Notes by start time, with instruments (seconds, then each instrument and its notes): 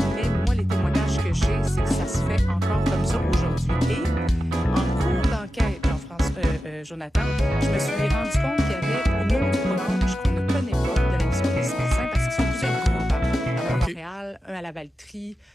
Already playing: tonewheel organ F#3 A3 C#4 E4 G#4
0.00 tonewheel organ B4
0.11 muted clean electric guitar stroke
0.22 slap bass E1, muted clean electric guitar stroke, closed hi-hat
0.35 slap bass F#2, muted clean electric guitar stroke
0.47 kick, closed hi-hat
0.59 muted clean electric guitar stroke
0.70 clean electric guitar E3 A3 C#4 G#4, tonewheel organ F#3 A3 C#4 E4 G#4, closed hi-hat
0.82 slap bass C#2, muted clean electric guitar stroke
0.94 clean electric guitar E3 A3 C#4 G#4, snare, closed hi-hat
1.18 slap bass F#2, clean electric guitar E3 A3 C#4 G#4, closed hi-hat
1.30 slap bass E1, muted clean electric guitar stroke
1.41 slap bass F#1, clean electric guitar E3 A3 C#4 G#4, tonewheel organ F#3 A3 C#4 E4 G#4, kick, closed hi-hat
1.56 tonewheel organ E4
1.66 tonewheel organ F#4, muted clean electric guitar stroke, closed hi-hat
1.77 slap bass F#1, tonewheel organ F#3 A3 C#4 E4 A4, clean electric guitar A3 C#4 G#4
1.82 tonewheel organ G#4
1.90 tonewheel organ A4, muted clean electric guitar stroke, snare, closed hi-hat
2.02 tonewheel organ A#4, muted clean electric guitar stroke, snare
2.14 slap bass E1, tonewheel organ B4, muted clean electric guitar stroke, closed hi-hat
2.26 slap bass F#2, tonewheel organ C#5, muted clean electric guitar stroke
2.38 tonewheel organ B4, kick, closed hi-hat
2.50 muted clean electric guitar stroke
2.62 clean electric guitar E3 A3 C#4 G#4, tonewheel organ F#3 A3 C#4 E4 A4, closed hi-hat
2.74 slap bass F#1, muted clean electric guitar stroke
2.86 clean electric guitar E3 A3 C#4 G#4, snare, closed hi-hat
3.09 slap bass E1, tonewheel organ F3 B3 D4 E4 G#4, clean electric guitar F3 B3 D4 G#4, closed hi-hat
3.21 slap bass D2, muted clean electric guitar stroke
3.33 slap bass E1, clean electric guitar F3 B3 D4 G#4, kick, closed hi-hat
3.57 muted clean electric guitar stroke, closed hi-hat
3.69 slap bass E1, tonewheel organ F3 B3 D4 E4 B4, clean electric guitar B3 D4 G#4
3.80 muted clean electric guitar stroke, snare, closed hi-hat
3.93 muted clean electric guitar stroke
4.04 slap bass D2, muted clean electric guitar stroke, closed hi-hat
4.16 slap bass E2, muted clean electric guitar stroke
4.29 kick, closed hi-hat
4.41 muted clean electric guitar stroke
4.51 clean electric guitar F3 B3 D4 G#4, tonewheel organ F3 B3 D4 E4 G#4, snare, closed hi-hat
4.64 slap bass B1, tonewheel organ A4, muted clean electric guitar stroke
4.76 clean electric guitar F3 B3 D4 G#4, tonewheel organ G#4, snare, closed hi-hat
4.90 tonewheel organ A4
5.00 slap bass C#2, clean electric guitar E3 B3 C#4 G#4, tonewheel organ G#3 B3 C#4 E4 G#4 A#4, closed hi-hat
5.12 slap bass B1, tonewheel organ C#5, muted clean electric guitar stroke
5.23 slap bass C#2, clean electric guitar B3 C#4 E4, tonewheel organ B3 C#4 E4 G#4 B4 C#5, kick, snare
5.59 slap bass C#2, clean electric guitar B3 C#4 E4, tonewheel organ B3 C#4 E4 G#4 B4 C#5, kick, snare
5.83 slap bass C#2, clean electric guitar B3 C#4 E4, tonewheel organ B3 C#4 E4 G#4 B4 C#5, kick, snare
6.19 slap bass C#2, clean electric guitar B3 C#4 E4, tonewheel organ B3 C#4 E4 G#4 B4 C#5, kick, snare
6.43 slap bass C#2, clean electric guitar B3 C#4 E4, tonewheel organ B3 C#4 E4 G#4 B4 C#5, kick, snare
7.15 slap bass C#2, tonewheel organ E3 G#3 B3 D#4 F#4, clean electric guitar E3 B3 D#4 F#4, tenor saxophone B3, flute B4, kick, crash
7.38 tonewheel organ E3 G#3 B3 D#4 G#4, tenor saxophone C#4, flute C#5, muted clean electric guitar stroke, kick, closed hi-hat
7.51 slap bass G#1, clean electric guitar B3 D#4 F#4
7.62 muted clean electric guitar stroke, snare, closed hi-hat
7.75 slap bass C#3, clean electric guitar B3 D#4 F#4
7.86 tenor saxophone D#4, flute D#5, open hi-hat
7.99 slap bass C#3, muted clean electric guitar stroke, closed hi-hat
8.10 clean electric guitar E3 B3 D#4 F#4, kick, closed hi-hat
8.22 muted slap bass stroke, muted clean electric guitar stroke, snare
8.34 slap bass C#3, tenor saxophone E4, flute E5, muted clean electric guitar stroke, kick, closed hi-hat
8.47 muted clean electric guitar stroke
8.58 slap bass C#2, clean electric guitar E3 B3 D#4 F#4, snare, closed hi-hat
8.71 closed hi-hat
8.82 slap bass C#3, tonewheel organ E3 G#3 B3 D#4 G#4, tenor saxophone E4, flute E5, muted clean electric guitar stroke, open hi-hat
8.94 clean electric guitar B3 D#4 F#4
9.05 slap bass F#2, tonewheel organ E3 A3 B3 C#4 G#4, clean electric guitar A3 B3 E4 G#4, kick, closed hi-hat
9.30 tonewheel organ E3 A3 B3 C#4 G#4, tenor saxophone C#4, flute C#5, muted clean electric guitar stroke, kick, closed hi-hat
9.41 slap bass F#2, clean electric guitar B3 E4 G#4
9.53 muted clean electric guitar stroke, snare, closed hi-hat
9.65 slap bass F#3, clean electric guitar B3 E4 G#4
9.77 tenor saxophone B3, flute B4, open hi-hat
9.88 slap bass F#3, tenor saxophone B3, flute B4, muted clean electric guitar stroke, snare, closed hi-hat
10.01 clean electric guitar A3 B3 E4 G#4, kick, closed hi-hat
10.14 muted clean electric guitar stroke, closed hi-hat
10.25 slap bass F#2, muted clean electric guitar stroke, kick, closed hi-hat
10.37 muted clean electric guitar stroke
10.48 slap bass F#2, clean electric guitar A3 B3 E4 G#4, snare, closed hi-hat
10.61 muted clean electric guitar stroke
10.72 slap bass B1, tonewheel organ E3 A3 B3 C#4 F#4, muted clean electric guitar stroke, open hi-hat
10.85 clean electric guitar C#4 E4 A4
10.96 slap bass B1, clean electric guitar F#3 C#4 E4 A4, tenor saxophone B3, flute B4, kick, closed hi-hat
11.19 tonewheel organ E3 A3 B3 C#4 D#4, tenor saxophone C#4, flute C#5, muted clean electric guitar stroke, kick, closed hi-hat
11.32 slap bass F#2, clean electric guitar C#4 E4 A4
11.44 muted clean electric guitar stroke, snare, closed hi-hat
11.56 slap bass B2, clean electric guitar C#4 E4 A4
11.67 tenor saxophone D#4, flute D#5, open hi-hat
11.79 slap bass B2, muted clean electric guitar stroke, closed hi-hat
11.91 clean electric guitar F#3 C#4 E4 A4, kick, closed hi-hat
12.03 muted slap bass stroke, muted clean electric guitar stroke
12.15 slap bass B2, tenor saxophone E4, flute E5, muted clean electric guitar stroke, kick, closed hi-hat
12.27 muted clean electric guitar stroke
12.38 slap bass B1, clean electric guitar F#3 C#4 E4 A4, snare, closed hi-hat
12.51 muted clean electric guitar stroke, closed hi-hat
12.62 slap bass B2, tonewheel organ E3 A3 B3 C#4 F#4, tenor saxophone F#4, flute F#5, muted clean electric guitar stroke, open hi-hat
12.74 clean electric guitar C#4 E4 A4
12.86 slap bass A1, tonewheel organ E3 A3 B3 C#4 E4, clean electric guitar F#3 C#4 E4 A4, kick, closed hi-hat
12.99 snare
13.10 tonewheel organ E3 A3 B3 C#4 E4, tenor saxophone E4, flute E5, muted clean electric guitar stroke, kick, closed hi-hat
13.22 slap bass B1, clean electric guitar C#4 E4 A4, snare
13.33 muted clean electric guitar stroke, snare, closed hi-hat
13.46 slap bass B2, clean electric guitar C#4 E4 A4
13.57 tenor saxophone D#4, flute D#5, open hi-hat
13.69 slap bass B2, tenor saxophone B3, flute B4, muted clean electric guitar stroke, closed hi-hat
13.81 clean electric guitar F#3 C#4 E4 A4, kick, closed hi-hat